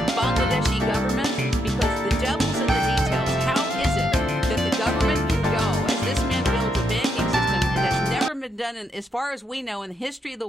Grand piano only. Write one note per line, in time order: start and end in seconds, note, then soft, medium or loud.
0.00 0.22 A#3 medium
0.00 0.22 D4 medium
0.00 0.23 F4 medium
0.00 0.23 G4 medium
0.00 0.68 G#4 medium
0.00 0.38 A4 medium
0.22 0.33 A#3 medium
0.22 0.34 D4 medium
0.22 0.34 F4 medium
0.22 0.34 G4 medium
0.22 0.34 C5 loud
0.36 0.66 A#3 medium
0.36 0.66 D4 medium
0.36 0.66 F4 medium
0.36 0.66 G4 medium
0.36 0.66 A4 medium
0.80 1.57 A#3 medium
0.80 1.58 D4 medium
0.80 1.58 E4 medium
0.80 1.58 G4 medium
0.80 1.58 A4 loud
1.81 2.37 A#3 medium
1.81 2.37 D4 medium
1.81 2.37 E4 medium
1.81 2.37 G4 medium
1.81 2.37 A4 loud
2.54 2.65 A#3 medium
2.54 2.65 D4 medium
2.54 2.65 E4 medium
2.54 2.65 G4 medium
2.54 2.66 A#4 medium
2.68 2.97 A#3 medium
2.68 2.98 D4 medium
2.68 2.98 E4 medium
2.68 2.98 G4 medium
2.68 2.98 A4 medium
3.11 3.89 C4 medium
3.11 3.89 E4 medium
3.11 3.89 F4 medium
3.11 3.89 G4 medium
3.11 3.89 A4 medium
4.13 4.69 C4 medium
4.13 4.69 D4 medium
4.13 4.69 E4 medium
4.13 4.69 F4 medium
4.13 4.69 A4 medium
4.86 4.97 C4 medium
4.86 4.97 D4 medium
4.86 4.97 E4 medium
4.86 4.98 F4 medium
4.86 4.98 A4 medium
5.00 5.29 C4 medium
5.00 5.29 D4 medium
5.00 5.30 E4 medium
5.00 5.30 F4 medium
5.00 5.30 A4 medium
5.43 6.21 A#3 loud
5.43 5.88 D4 medium
5.43 5.88 F4 medium
5.43 5.88 G4 medium
5.43 5.86 A4 loud
5.87 6.02 A4 medium
5.87 6.01 F5 medium
6.02 6.16 F4 medium
6.02 6.16 D5 medium
6.17 6.31 E4 medium
6.17 6.31 C5 medium
6.31 6.44 D4 medium
6.31 6.51 A#4 medium
6.45 7.00 C4 loud
6.45 7.01 D4 medium
6.45 7.01 E4 medium
6.45 7.01 G4 medium
6.45 6.52 A4 medium
6.52 7.04 A#4 loud
7.18 7.29 C4 medium
7.18 7.29 D4 medium
7.18 7.29 E4 medium
7.18 7.30 G4 medium
7.18 7.30 A#4 medium
7.32 7.62 C4 medium
7.32 7.62 D4 medium
7.32 7.62 E4 medium
7.32 7.62 G4 medium
7.32 7.62 A#4 medium
7.75 8.28 C4 medium
7.75 8.28 E4 medium
7.75 8.28 F4 medium
7.75 8.28 G4 medium
7.75 8.28 A4 medium